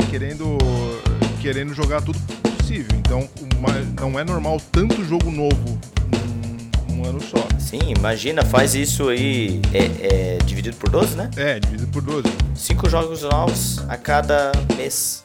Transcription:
0.00 G1, snare
0.14 closed hi-hat
0.30 open hi-hat
0.44 A#1, closed hi-hat
0.60 B1, kick, crash
0.76 closed hi-hat
0.92 closed hi-hat
1.05 A1, kick, closed hi-hat
1.22 snare
1.36 closed hi-hat
1.52 closed hi-hat
1.68 closed hi-hat
1.82 muted fingered electric bass stroke, kick, closed hi-hat
1.98 F#1, closed hi-hat
2.13 closed hi-hat
2.28 snare, closed hi-hat
2.44 muted fingered electric bass stroke, snare
2.58 C#2, kick, closed hi-hat
2.75 open hi-hat
2.90 A#1, kick, closed hi-hat
3.05 B1, kick, closed hi-hat
3.21 closed hi-hat
3.36 muted fingered electric bass stroke, closed hi-hat
3.51 B2, kick, closed hi-hat
3.66 B1, snare
3.82 closed hi-hat
3.97 C#2, closed hi-hat
4.14 closed hi-hat
4.27 D2, closed hi-hat
4.44 closed hi-hat
4.59 closed hi-hat
4.74 C#2, kick, closed hi-hat
4.90 snare
5.04 closed hi-hat
5.20 kick, open hi-hat
5.35 closed hi-hat
5.51 A1, kick, closed hi-hat
5.67 closed hi-hat
5.83 closed hi-hat
5.96 G1, kick, closed hi-hat
6.13 snare
6.28 closed hi-hat
6.43 closed hi-hat
6.59 closed hi-hat
6.73 muted fingered electric bass stroke, kick, closed hi-hat
6.89 E2, closed hi-hat
7.04 closed hi-hat
7.19 snare, closed hi-hat
7.34 muted fingered electric bass stroke, snare
7.49 C#2, kick, closed hi-hat
7.66 open hi-hat
7.80 G#1, kick, closed hi-hat
7.95 A1, kick, closed hi-hat
8.12 closed hi-hat
8.27 muted fingered electric bass stroke, closed hi-hat
8.41 A2, kick, closed hi-hat
8.57 A1, snare
8.72 closed hi-hat
8.88 B1, closed hi-hat
9.03 closed hi-hat
9.17 A2, closed hi-hat
9.33 closed hi-hat
9.48 G2, closed hi-hat
9.63 kick, snare, closed hi-hat
9.79 E2, snare
9.93 closed hi-hat
10.10 A#1, kick, open hi-hat
10.24 closed hi-hat
10.40 B1, kick, closed hi-hat
10.56 closed hi-hat
10.72 closed hi-hat
10.85 A1, kick, closed hi-hat
11.02 snare
11.17 closed hi-hat
11.32 closed hi-hat
11.48 closed hi-hat
11.62 muted fingered electric bass stroke, kick, closed hi-hat
11.78 F#1, closed hi-hat
11.93 closed hi-hat
12.08 snare, closed hi-hat
12.25 muted fingered electric bass stroke, snare
12.38 C#2, kick, closed hi-hat
12.55 open hi-hat
12.70 A#1, kick, closed hi-hat
12.85 B1, kick, closed hi-hat
13.01 closed hi-hat
13.16 muted fingered electric bass stroke, closed hi-hat
13.31 B2, kick, closed hi-hat
13.47 B1, snare
13.62 closed hi-hat
13.77 C#2, closed hi-hat
13.94 closed hi-hat
14.07 D2, closed hi-hat
14.23 closed hi-hat
14.38 closed hi-hat
14.53 C#2, kick, snare, closed hi-hat
14.70 snare
14.83 closed hi-hat

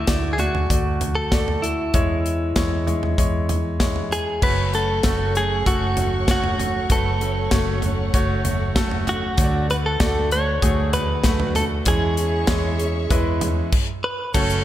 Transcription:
Already playing: D3 A3 E4 F#4 D5
0.07 D2 A3 F#4 D5, kick, snare, closed hi-hat
0.33 G#4
0.38 A3 F#4 D5, closed hi-hat, floor tom
0.55 floor tom
0.70 D2 A3 F#4 D5, kick, closed hi-hat
1.01 closed hi-hat, floor tom
1.15 A4
1.32 A3 F#4 D5, kick, snare, closed hi-hat
1.48 floor tom
1.62 E4, closed hi-hat
1.94 E2 E3 G#3 E4 C#5, kick, closed hi-hat
2.26 closed hi-hat
2.56 E2 G#3 E4 C#5, kick, snare, closed hi-hat
2.87 G#3 E4 C#5, closed hi-hat, floor tom
3.03 floor tom
3.18 E2 G#3 E4 C#5, kick, closed hi-hat
3.49 closed hi-hat, floor tom
3.79 G#3 E4 C#5, kick, snare, closed hi-hat
3.96 floor tom
4.12 G#4, closed hi-hat
4.42 F#1 F#2 C#3 F#3 A3 C#4 F#4 B4 C#5 F#5 C#6, kick, crash
4.73 F#3 A3 C#4 F#4 A4, closed hi-hat
5.03 F#1 F#2 C#3 F#3 A3 C#4 F#4 A4, kick, snare, closed hi-hat
5.35 F#3 A3 C#4 F#4 G#4, closed hi-hat
5.66 F#1 F#3 A3 C#4 F#4 A4, kick, closed hi-hat
5.97 F#3 A3 C#4 F#4, closed hi-hat, floor tom
6.27 F#2 C#3 F#3 A3 C#4 F#4 C#5, kick, snare, closed hi-hat
6.44 floor tom
6.59 F#3 A3 C#4 F#4, closed hi-hat, floor tom
6.89 F#1 F#2 C#3 F#3 A3 C#4 F#4 A4 B4, kick, closed hi-hat
7.20 F#3 A3 C#4 F#4, closed hi-hat
7.51 F#1 F#2 C#3 F#3 A3 C#4 F#4 C#5, kick, snare, closed hi-hat
7.82 F#3 A3 C#4 F#4, closed hi-hat, floor tom
8.13 F#1 F#3 A3 C#4 F#4 C#5, kick, closed hi-hat
8.45 F#3 A3 C#4 F#4, closed hi-hat, floor tom
8.76 F#2 C#3 F#3 A3 C#4 F#4 A4, kick, snare, closed hi-hat
8.91 floor tom
9.07 F#3 A3 C#4 F#4, closed hi-hat, floor tom
9.38 D2 D3 F#3 A3 D4 F#4 C#5, kick, closed hi-hat
9.44 D5
9.69 A3 D4 F#4 B4, closed hi-hat
9.86 A4
10.00 D2 D3 F#3 A3 D4 F#4 D5, kick, snare, closed hi-hat
10.31 A3 D4 F#4 C#5, closed hi-hat
10.62 D2 F#3 A3 D4 F#4 G#4, kick, closed hi-hat
10.93 A3 D4 F#4 B4, closed hi-hat, floor tom
11.24 D3 F#3 A3 D4 F#4 B4, kick, snare, closed hi-hat
11.40 floor tom
11.55 A3 D4 F#4 A4, closed hi-hat, floor tom
11.85 E2 E3 G#3 C#4 E4 G#4 C#5 E5 C#6, kick, closed hi-hat
12.17 C#4 E4 G#4, closed hi-hat
12.47 E2 E3 G#3 C#4 E4 G#4 C#5, kick, snare, closed hi-hat
12.79 C#4 E4 G#4, closed hi-hat
13.10 E2 E3 G#3 C#4 E4 G#4 B4, kick, closed hi-hat
13.41 C#4 E4 G#4, closed hi-hat, floor tom
13.72 kick, crash
14.04 B4
14.34 F#1 F#2 C#3 F#3 A3 C#4 F#4 A4 C#5 F#5 C#6, kick, crash, shaker
14.50 shaker

